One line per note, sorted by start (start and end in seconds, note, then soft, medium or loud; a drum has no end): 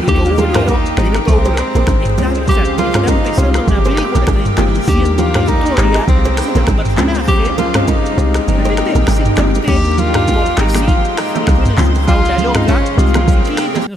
0.08 0.94 D#2 loud
0.08 0.97 D#3 medium
0.08 0.51 A#3 medium
0.08 0.97 A#3 medium
0.08 0.51 D4 medium
0.08 0.51 D#4 medium
0.08 2.16 G4 medium
0.08 0.51 G4 loud
0.08 0.40 G4 loud
0.08 0.97 D5 medium
0.08 kick loud
0.08 low conga medium
0.08 shaker medium
0.25 shaker medium
0.38 0.70 F4 loud
0.38 0.50 G4 medium
0.38 0.49 A#4 medium
0.38 low bongo medium
0.38 low conga medium
0.38 shaker medium
0.54 0.71 A#3 medium
0.54 0.72 D4 medium
0.54 0.72 D#4 medium
0.54 0.72 G4 medium
0.54 0.64 G#4 medium
0.54 0.64 C5 medium
0.54 finger snap medium
0.54 cross-stick loud
0.54 mid tom medium
0.54 shaker soft
0.68 0.98 D#4 medium
0.68 0.80 G4 medium
0.68 0.80 A#4 medium
0.68 kick medium
0.68 high bongo medium
0.68 shaker medium
0.86 shaker medium
0.97 1.20 G#1 loud
0.97 1.18 G#3 medium
0.97 4.84 G#3 medium
0.97 1.18 C4 medium
0.97 3.35 C4 medium
0.97 1.18 D#4 medium
0.97 1.30 D#4 medium
0.97 1.18 G4 medium
0.97 1.10 G#4 medium
0.97 1.10 C5 medium
0.97 finger snap medium
0.97 cross-stick medium
0.97 shaker medium
1.14 finger snap medium
1.14 cross-stick medium
1.14 shaker medium
1.28 1.62 C2 medium
1.28 1.58 C4 medium
1.28 kick loud
1.28 low conga medium
1.28 shaker medium
1.45 1.54 G#4 medium
1.45 1.54 C5 medium
1.45 shaker soft
1.57 2.14 C4 medium
1.57 finger snap medium
1.57 cross-stick medium
1.57 shaker medium
1.75 1.84 A#1 medium
1.75 1.84 G4 medium
1.75 1.84 A#4 medium
1.75 low bongo medium
1.75 shaker medium
1.87 2.19 G#1 loud
1.87 2.00 D#4 medium
1.87 2.00 G#4 medium
1.87 finger snap medium
1.87 kick loud
1.87 cross-stick medium
1.87 high bongo medium
1.87 shaker medium
2.05 mid tom medium
2.05 shaker medium
2.17 3.05 C#2 loud
2.17 3.37 C#3 medium
2.17 2.38 G#3 medium
2.17 2.38 C4 medium
2.17 2.38 C#4 medium
2.17 2.30 C#4 medium
2.17 3.37 F4 medium
2.17 2.38 F4 medium
2.17 2.30 F4 medium
2.17 low bongo medium
2.17 shaker medium
2.35 shaker soft
2.48 2.76 G4 loud
2.48 kick loud
2.48 low conga medium
2.48 shaker medium
2.65 shaker medium
2.78 3.10 F4 loud
2.78 2.90 G4 medium
2.78 2.90 A#4 medium
2.78 low bongo medium
2.78 low conga medium
2.78 shaker medium
2.94 3.11 G#3 medium
2.94 3.11 C4 medium
2.94 3.11 C#4 medium
2.94 3.12 F4 medium
2.94 3.04 G#4 medium
2.94 3.04 C5 medium
2.94 finger snap medium
2.94 cross-stick loud
2.94 mid tom medium
2.94 shaker medium
3.08 3.40 D#4 medium
3.08 3.20 F4 medium
3.08 3.20 A#4 medium
3.08 kick medium
3.08 high bongo medium
3.08 shaker medium
3.26 shaker medium
3.38 3.60 C2 loud
3.38 4.86 C3 medium
3.38 3.58 G#3 medium
3.38 5.75 A#3 medium
3.38 3.58 C4 medium
3.38 3.58 D#4 medium
3.38 3.70 F4 loud
3.38 5.76 G4 medium
3.38 3.58 G4 medium
3.38 3.50 G#4 medium
3.38 3.50 C5 medium
3.38 shaker medium
3.54 finger snap medium
3.54 cross-stick medium
3.54 shaker medium
3.68 4.02 G1 medium
3.68 4.58 G4 loud
3.68 kick loud
3.68 low conga medium
3.68 shaker medium
3.85 3.94 G#4 medium
3.85 3.94 C5 medium
3.85 shaker medium
3.97 finger snap medium
3.97 cross-stick medium
3.97 shaker medium
4.15 4.24 A#1 medium
4.15 4.24 G4 medium
4.15 4.24 A#4 medium
4.15 low bongo medium
4.15 shaker medium
4.27 4.50 G#1 medium
4.27 4.40 D#4 medium
4.27 4.40 G#4 medium
4.27 finger snap medium
4.27 kick loud
4.27 cross-stick medium
4.27 high bongo medium
4.27 shaker medium
4.45 mid tom medium
4.45 shaker medium
4.57 4.80 G1 medium
4.57 4.78 G#3 medium
4.57 4.78 C4 medium
4.57 4.70 D4 medium
4.57 4.78 D#4 medium
4.57 4.70 F4 medium
4.57 4.78 G4 medium
4.57 finger snap medium
4.57 cross-stick medium
4.57 clap medium
4.57 low bongo medium
4.57 shaker medium
4.75 shaker soft
4.87 5.74 D#2 loud
4.87 5.77 D#3 medium
4.87 5.31 A#3 medium
4.87 5.31 D4 medium
4.87 5.31 D#4 medium
4.87 5.31 G4 loud
4.87 5.20 G4 loud
4.87 5.77 D5 medium
4.87 kick loud
4.87 low conga medium
4.87 shaker medium
5.05 shaker medium
5.18 5.50 F4 loud
5.18 5.30 G4 medium
5.18 5.30 A#4 medium
5.18 low bongo medium
5.18 low conga medium
5.18 shaker medium
5.34 5.51 A#3 medium
5.34 5.51 D4 medium
5.34 5.51 D#4 medium
5.34 5.52 G4 medium
5.34 5.44 G#4 medium
5.34 5.44 C5 medium
5.34 finger snap medium
5.34 cross-stick loud
5.34 mid tom loud
5.34 shaker medium
5.48 5.78 D#4 loud
5.48 5.60 G4 medium
5.48 5.60 A#4 medium
5.48 kick loud
5.48 high bongo medium
5.48 shaker medium
5.66 shaker medium
5.77 6.00 G#1 loud
5.77 5.98 G#3 medium
5.77 9.64 G#3 medium
5.77 5.98 C4 medium
5.77 8.16 C4 medium
5.77 5.98 D#4 medium
5.77 6.06 D#4 medium
5.77 6.97 G4 medium
5.77 5.98 G4 medium
5.77 5.90 G#4 medium
5.77 5.90 C5 medium
5.77 finger snap medium
5.77 cross-stick loud
5.77 clap medium
5.77 shaker medium
5.94 finger snap medium
5.94 cross-stick medium
5.94 shaker medium
6.08 6.42 C2 medium
6.08 6.36 C4 medium
6.08 kick loud
6.08 low conga medium
6.08 shaker medium
6.25 6.34 G#4 medium
6.25 6.34 C5 medium
6.25 shaker medium
6.37 6.94 C4 medium
6.37 finger snap medium
6.37 cross-stick medium
6.37 open hi-hat medium
6.37 shaker medium
6.55 6.64 A#1 medium
6.55 6.64 G4 medium
6.55 6.64 A#4 medium
6.55 low bongo medium
6.55 shaker medium
6.67 6.99 G#1 loud
6.67 6.80 D#4 medium
6.67 6.80 G#4 medium
6.67 finger snap medium
6.67 kick loud
6.67 cross-stick medium
6.67 high bongo medium
6.67 shaker medium
6.85 mid tom medium
6.85 shaker medium
6.98 7.85 C#2 loud
6.98 8.17 C#3 medium
6.98 7.18 G#3 medium
6.98 7.18 C4 medium
6.98 7.18 C#4 medium
6.98 7.10 C#4 medium
6.98 8.17 F4 medium
6.98 7.10 F4 medium
6.98 7.18 F4 medium
6.98 clap medium
6.98 low bongo medium
6.98 shaker medium
7.15 shaker soft
7.28 7.56 G4 loud
7.28 kick loud
7.28 swell medium
7.28 low conga medium
7.28 shaker medium
7.45 shaker medium
7.58 7.90 F4 loud
7.58 7.70 G4 medium
7.58 7.69 A#4 medium
7.58 low bongo medium
7.58 low conga medium
7.58 shaker medium
7.74 7.91 G#3 medium
7.74 7.91 C4 medium
7.74 7.92 C#4 medium
7.74 7.92 F4 medium
7.74 7.84 G#4 medium
7.74 7.84 C5 medium
7.74 finger snap medium
7.74 cross-stick loud
7.74 mid tom medium
7.74 shaker medium
7.88 8.48 D#4 medium
7.88 8.00 F4 medium
7.88 7.99 A#4 medium
7.88 kick medium
7.88 high bongo medium
7.88 shaker medium
8.06 shaker medium
8.17 8.40 C2 loud
8.17 9.66 C3 medium
8.17 8.38 G#3 medium
8.17 9.66 A#3 medium
8.17 8.38 C4 medium
8.17 8.38 D#4 medium
8.17 8.38 G4 medium
8.17 9.66 G4 medium
8.17 8.30 G#4 medium
8.17 8.29 C5 medium
8.17 shaker medium
8.34 finger snap medium
8.34 cross-stick medium
8.34 shaker medium
8.48 8.82 G1 medium
8.48 9.34 D#4 medium
8.48 low conga medium
8.48 shaker medium
8.65 8.74 G#4 medium
8.65 8.74 C5 medium
8.65 shaker medium
8.77 finger snap medium
8.77 cross-stick medium
8.77 shaker medium
8.95 9.04 A#1 loud
8.95 9.04 G4 medium
8.95 9.04 A#4 medium
8.95 low bongo medium
8.95 shaker medium
9.07 9.30 G#1 loud
9.07 9.20 D#4 medium
9.07 9.19 G#4 medium
9.07 finger snap medium
9.07 cross-stick medium
9.07 high bongo medium
9.07 shaker medium
9.25 mid tom medium
9.25 shaker medium
9.37 9.60 G1 medium
9.37 9.58 G#3 medium
9.37 9.58 C4 medium
9.37 9.50 D4 medium
9.37 9.58 D#4 medium
9.37 9.50 F4 medium
9.37 9.58 G4 medium
9.37 finger snap medium
9.37 cross-stick medium
9.37 clap medium
9.37 high bongo medium
9.37 low bongo medium
9.37 shaker medium
9.55 high bongo medium
9.55 shaker soft
9.67 10.54 D#2 loud
9.67 10.57 D#3 medium
9.67 10.11 A#3 loud
9.67 10.57 A#3 medium
9.67 10.11 D4 medium
9.67 10.11 D#4 medium
9.67 11.76 G4 medium
9.67 10.11 G4 loud
9.67 10.00 G4 loud
9.67 10.57 D5 medium
9.67 kick loud
9.67 crash loud
9.67 low conga medium
9.67 shaker medium
9.85 shaker medium
9.98 10.60 F4 loud
9.98 low conga medium
9.98 shaker medium
10.14 10.31 A#3 medium
10.14 10.31 D4 medium
10.14 10.32 D#4 medium
10.14 10.32 G4 medium
10.14 finger snap medium
10.14 cross-stick loud
10.14 mid tom loud
10.14 shaker medium
10.28 kick loud
10.28 high bongo medium
10.28 shaker medium
10.46 shaker medium
10.57 11.02 G#1 loud
10.57 10.78 G#3 medium
10.57 13.87 G#3 medium
10.57 10.78 C4 medium
10.57 10.78 D#4 medium
10.57 10.90 D#4 loud
10.57 10.78 G4 medium
10.57 12.96 C5 medium
10.57 finger snap medium
10.57 cross-stick medium
10.57 clap loud
10.57 shaker medium
10.75 finger snap medium
10.75 cross-stick medium
10.75 low bongo medium
10.75 shaker medium
10.88 11.20 F4 loud
10.88 kick loud
10.88 low conga medium
10.88 shaker medium
11.05 shaker medium
11.17 11.78 D#4 medium
11.17 finger snap medium
11.17 cross-stick loud
11.17 open hi-hat medium
11.17 shaker medium
11.35 low bongo medium
11.35 shaker medium
11.47 11.70 C2 medium
11.47 finger snap medium
11.47 kick loud
11.47 cross-stick loud
11.47 high bongo medium
11.47 shaker medium
11.65 mid tom loud
11.65 shaker medium
11.77 12.78 C#2 loud
11.77 12.97 C#3 medium
11.77 11.98 G#3 medium
11.77 11.98 C4 medium
11.77 11.98 C#4 medium
11.77 12.97 F4 medium
11.77 11.98 F4 medium
11.77 clap medium
11.77 low bongo medium
11.77 shaker medium
11.95 high bongo medium
11.95 shaker soft
12.08 12.58 F4 loud
12.08 kick loud
12.08 low conga medium
12.08 shaker medium
12.25 shaker medium
12.38 low conga medium
12.38 shaker medium
12.54 12.71 G#3 medium
12.54 12.71 C4 medium
12.54 12.71 C#4 medium
12.54 12.68 D#4 loud
12.54 12.72 F4 medium
12.54 finger snap medium
12.54 cross-stick loud
12.54 mid tom medium
12.54 shaker medium
12.68 13.01 C#4 medium
12.68 kick loud
12.68 high bongo medium
12.68 shaker medium
12.86 shaker medium
12.97 13.42 C2 loud
12.97 13.87 C3 medium
12.97 13.18 G#3 medium
12.97 13.87 A#3 medium
12.97 13.18 C4 medium
12.97 13.18 D#4 medium
12.97 13.58 F4 loud
12.97 13.18 G4 medium
12.97 13.87 G4 medium
12.97 shaker medium
13.14 finger snap medium
13.14 cross-stick medium
13.14 low bongo medium
13.14 shaker medium
13.28 kick loud
13.28 low conga medium
13.28 shaker medium
13.45 shaker medium
13.57 finger snap medium
13.57 cross-stick medium
13.57 open hi-hat medium
13.57 shaker medium
13.75 low bongo medium
13.75 shaker medium